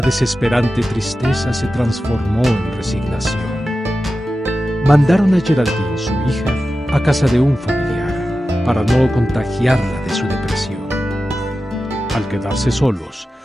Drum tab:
CP |--x---x-|--x---x-|--x---x-|-xx---x-|
BD |o-o-o-o-|o-o-o-o-|o-o-o-oo|--o-o-o-|